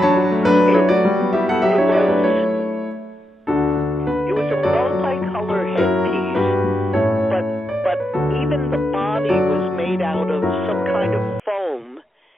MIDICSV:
0, 0, Header, 1, 2, 480
1, 0, Start_track
1, 0, Key_signature, 2, "major"
1, 0, Tempo, 578592
1, 855, Time_signature, 2, 2, 24, 8
1, 1343, Tempo, 612245
1, 3263, Tempo, 570885
1, 5183, Tempo, 591716
1, 7103, Tempo, 574713
1, 9340, End_track
2, 0, Start_track
2, 0, Title_t, "Grand piano"
2, 0, Program_c, 0, 0
2, 0, Note_on_c, 0, 54, 82
2, 19, Note_on_c, 0, 81, 95
2, 27, Note_on_c, 0, 62, 62
2, 27, Note_on_c, 0, 73, 76
2, 80, Control_c, 0, 64, 127
2, 136, Note_on_c, 0, 66, 57
2, 214, Note_off_c, 0, 62, 0
2, 259, Note_on_c, 0, 57, 65
2, 328, Note_off_c, 0, 66, 0
2, 357, Note_off_c, 0, 73, 0
2, 371, Note_off_c, 0, 54, 0
2, 374, Note_on_c, 0, 71, 106
2, 378, Note_off_c, 0, 81, 0
2, 383, Note_on_c, 0, 54, 66
2, 387, Control_c, 0, 64, 0
2, 392, Note_on_c, 0, 62, 78
2, 449, Note_off_c, 0, 57, 0
2, 484, Note_off_c, 0, 62, 0
2, 496, Note_on_c, 0, 62, 56
2, 613, Note_off_c, 0, 71, 0
2, 617, Note_on_c, 0, 66, 61
2, 617, Note_on_c, 0, 73, 78
2, 623, Note_on_c, 0, 64, 60
2, 687, Note_off_c, 0, 62, 0
2, 730, Note_off_c, 0, 64, 0
2, 730, Note_off_c, 0, 66, 0
2, 735, Note_off_c, 0, 73, 0
2, 735, Note_on_c, 0, 74, 94
2, 738, Note_on_c, 0, 57, 55
2, 742, Note_on_c, 0, 66, 72
2, 844, Note_off_c, 0, 54, 0
2, 857, Note_off_c, 0, 57, 0
2, 870, Note_on_c, 0, 55, 75
2, 985, Note_on_c, 0, 59, 59
2, 1022, Control_c, 0, 64, 127
2, 1076, Note_off_c, 0, 66, 0
2, 1098, Note_off_c, 0, 74, 0
2, 1101, Note_on_c, 0, 76, 83
2, 1109, Note_on_c, 0, 64, 51
2, 1113, Note_on_c, 0, 67, 65
2, 1175, Note_off_c, 0, 59, 0
2, 1220, Note_off_c, 0, 67, 0
2, 1222, Note_off_c, 0, 76, 0
2, 1238, Note_on_c, 0, 59, 53
2, 1238, Note_on_c, 0, 78, 92
2, 1245, Note_on_c, 0, 69, 69
2, 1300, Note_off_c, 0, 64, 0
2, 1336, Note_off_c, 0, 55, 0
2, 1344, Note_on_c, 0, 76, 95
2, 1348, Note_off_c, 0, 69, 0
2, 1350, Control_c, 0, 64, 0
2, 1352, Note_off_c, 0, 59, 0
2, 1352, Note_off_c, 0, 78, 0
2, 1352, Note_on_c, 0, 54, 64
2, 1352, Note_on_c, 0, 67, 67
2, 1458, Note_off_c, 0, 67, 0
2, 1461, Note_off_c, 0, 76, 0
2, 1470, Note_on_c, 0, 62, 48
2, 1471, Note_on_c, 0, 73, 77
2, 1481, Note_on_c, 0, 64, 59
2, 1483, Control_c, 0, 64, 127
2, 1578, Note_on_c, 0, 74, 78
2, 1583, Note_off_c, 0, 64, 0
2, 1586, Note_off_c, 0, 73, 0
2, 1587, Note_on_c, 0, 66, 59
2, 1658, Note_off_c, 0, 62, 0
2, 1697, Note_off_c, 0, 66, 0
2, 1701, Note_off_c, 0, 74, 0
2, 1704, Note_on_c, 0, 57, 45
2, 1706, Note_on_c, 0, 71, 69
2, 1719, Note_on_c, 0, 62, 51
2, 1816, Note_off_c, 0, 54, 0
2, 1818, Note_off_c, 0, 57, 0
2, 1826, Note_off_c, 0, 62, 0
2, 1828, Note_off_c, 0, 71, 0
2, 1828, Note_on_c, 0, 73, 73
2, 1830, Note_on_c, 0, 57, 56
2, 1832, Note_on_c, 0, 64, 58
2, 1833, Control_c, 0, 64, 0
2, 1991, Control_c, 0, 64, 127
2, 2174, Note_off_c, 0, 57, 0
2, 2292, Note_off_c, 0, 64, 0
2, 2321, Note_off_c, 0, 73, 0
2, 2326, Control_c, 0, 64, 0
2, 2795, Note_on_c, 0, 69, 70
2, 2801, Note_on_c, 0, 50, 59
2, 2802, Note_on_c, 0, 38, 49
2, 2805, Note_on_c, 0, 62, 57
2, 2807, Note_on_c, 0, 66, 56
2, 2946, Control_c, 0, 64, 127
2, 3017, Note_off_c, 0, 50, 0
2, 3027, Note_off_c, 0, 38, 0
2, 3029, Note_on_c, 0, 50, 42
2, 3235, Note_off_c, 0, 62, 0
2, 3235, Note_off_c, 0, 66, 0
2, 3255, Note_off_c, 0, 50, 0
2, 3261, Note_off_c, 0, 69, 0
2, 3263, Note_on_c, 0, 71, 73
2, 3269, Note_on_c, 0, 50, 48
2, 3273, Control_c, 0, 64, 0
2, 3502, Note_off_c, 0, 50, 0
2, 3508, Note_off_c, 0, 71, 0
2, 3512, Note_on_c, 0, 74, 71
2, 3514, Note_on_c, 0, 50, 48
2, 3628, Note_on_c, 0, 73, 70
2, 3632, Note_off_c, 0, 74, 0
2, 3738, Note_on_c, 0, 74, 81
2, 3746, Note_off_c, 0, 50, 0
2, 3748, Note_on_c, 0, 42, 51
2, 3748, Note_on_c, 0, 54, 56
2, 3748, Note_on_c, 0, 66, 64
2, 3750, Note_off_c, 0, 73, 0
2, 3752, Note_on_c, 0, 69, 62
2, 3909, Control_c, 0, 64, 127
2, 3975, Note_off_c, 0, 54, 0
2, 3981, Note_off_c, 0, 42, 0
2, 3987, Note_on_c, 0, 54, 47
2, 4215, Note_off_c, 0, 54, 0
2, 4228, Note_on_c, 0, 54, 50
2, 4235, Control_c, 0, 64, 0
2, 4431, Note_off_c, 0, 66, 0
2, 4432, Note_off_c, 0, 69, 0
2, 4452, Note_off_c, 0, 54, 0
2, 4455, Note_on_c, 0, 69, 70
2, 4459, Note_off_c, 0, 74, 0
2, 4465, Note_on_c, 0, 54, 49
2, 4694, Note_off_c, 0, 54, 0
2, 4698, Note_off_c, 0, 69, 0
2, 4698, Note_on_c, 0, 70, 89
2, 4706, Note_on_c, 0, 54, 64
2, 4707, Note_on_c, 0, 42, 55
2, 4713, Note_on_c, 0, 64, 66
2, 4713, Note_on_c, 0, 66, 61
2, 4861, Control_c, 0, 64, 127
2, 4936, Note_off_c, 0, 54, 0
2, 4937, Note_off_c, 0, 42, 0
2, 4949, Note_on_c, 0, 54, 49
2, 5156, Note_off_c, 0, 64, 0
2, 5156, Note_off_c, 0, 66, 0
2, 5180, Note_on_c, 0, 71, 79
2, 5181, Note_off_c, 0, 54, 0
2, 5182, Note_off_c, 0, 70, 0
2, 5186, Note_on_c, 0, 67, 61
2, 5187, Note_on_c, 0, 66, 63
2, 5188, Note_on_c, 0, 43, 59
2, 5195, Control_c, 0, 64, 0
2, 5325, Control_c, 0, 64, 127
2, 5403, Note_off_c, 0, 43, 0
2, 5415, Note_on_c, 0, 43, 47
2, 5632, Note_off_c, 0, 67, 0
2, 5633, Note_off_c, 0, 66, 0
2, 5653, Note_off_c, 0, 43, 0
2, 5654, Note_on_c, 0, 57, 38
2, 5655, Note_on_c, 0, 73, 73
2, 5658, Note_on_c, 0, 45, 50
2, 5659, Note_on_c, 0, 61, 41
2, 5659, Note_on_c, 0, 69, 56
2, 5662, Note_off_c, 0, 71, 0
2, 5665, Note_on_c, 0, 64, 56
2, 5674, Control_c, 0, 64, 0
2, 5843, Control_c, 0, 64, 127
2, 5998, Note_off_c, 0, 45, 0
2, 6045, Note_off_c, 0, 57, 0
2, 6047, Note_off_c, 0, 61, 0
2, 6154, Control_c, 0, 64, 0
2, 6233, Note_off_c, 0, 69, 0
2, 6236, Note_off_c, 0, 64, 0
2, 6263, Note_off_c, 0, 73, 0
2, 6267, Note_on_c, 0, 74, 63
2, 6388, Note_off_c, 0, 74, 0
2, 6391, Note_on_c, 0, 73, 55
2, 6509, Note_off_c, 0, 73, 0
2, 6519, Note_on_c, 0, 71, 53
2, 6630, Note_on_c, 0, 69, 63
2, 6633, Note_off_c, 0, 71, 0
2, 6637, Note_on_c, 0, 38, 46
2, 6637, Note_on_c, 0, 62, 46
2, 6640, Note_on_c, 0, 50, 49
2, 6642, Note_on_c, 0, 66, 51
2, 6761, Control_c, 0, 64, 127
2, 6860, Note_off_c, 0, 50, 0
2, 6864, Note_off_c, 0, 38, 0
2, 6872, Note_on_c, 0, 50, 36
2, 7077, Note_off_c, 0, 62, 0
2, 7079, Note_off_c, 0, 66, 0
2, 7097, Note_off_c, 0, 50, 0
2, 7105, Note_on_c, 0, 71, 66
2, 7106, Note_off_c, 0, 69, 0
2, 7110, Note_on_c, 0, 50, 45
2, 7116, Control_c, 0, 64, 0
2, 7336, Note_off_c, 0, 50, 0
2, 7348, Note_on_c, 0, 50, 41
2, 7465, Note_on_c, 0, 73, 67
2, 7467, Note_off_c, 0, 71, 0
2, 7579, Note_off_c, 0, 50, 0
2, 7580, Note_on_c, 0, 74, 77
2, 7585, Note_off_c, 0, 73, 0
2, 7586, Note_on_c, 0, 54, 52
2, 7588, Note_on_c, 0, 42, 48
2, 7588, Note_on_c, 0, 69, 57
2, 7590, Note_on_c, 0, 66, 62
2, 7755, Control_c, 0, 64, 127
2, 7816, Note_off_c, 0, 54, 0
2, 7817, Note_off_c, 0, 42, 0
2, 7829, Note_on_c, 0, 54, 43
2, 8044, Note_off_c, 0, 54, 0
2, 8057, Note_on_c, 0, 54, 48
2, 8064, Control_c, 0, 64, 0
2, 8261, Note_off_c, 0, 69, 0
2, 8262, Note_off_c, 0, 66, 0
2, 8279, Note_off_c, 0, 54, 0
2, 8286, Note_on_c, 0, 69, 61
2, 8291, Note_off_c, 0, 74, 0
2, 8292, Note_on_c, 0, 54, 43
2, 8517, Note_off_c, 0, 54, 0
2, 8526, Note_on_c, 0, 70, 68
2, 8527, Note_off_c, 0, 69, 0
2, 8529, Note_on_c, 0, 42, 47
2, 8530, Note_on_c, 0, 54, 56
2, 8534, Note_on_c, 0, 64, 54
2, 8535, Note_on_c, 0, 66, 54
2, 8691, Control_c, 0, 64, 127
2, 8757, Note_off_c, 0, 64, 0
2, 8758, Note_off_c, 0, 66, 0
2, 8764, Note_off_c, 0, 42, 0
2, 8765, Note_off_c, 0, 54, 0
2, 8770, Note_off_c, 0, 70, 0
2, 8772, Note_on_c, 0, 71, 60
2, 8779, Note_on_c, 0, 54, 43
2, 8894, Note_off_c, 0, 71, 0
2, 8902, Note_on_c, 0, 73, 66
2, 9013, Note_off_c, 0, 54, 0
2, 9020, Note_on_c, 0, 71, 65
2, 9021, Note_off_c, 0, 73, 0
2, 9024, Note_on_c, 0, 45, 52
2, 9028, Control_c, 0, 64, 0
2, 9157, Control_c, 0, 64, 127
2, 9253, Note_off_c, 0, 45, 0
2, 9266, Note_on_c, 0, 45, 39
2, 9340, Note_off_c, 0, 45, 0
2, 9340, Note_off_c, 0, 71, 0
2, 9340, End_track
0, 0, End_of_file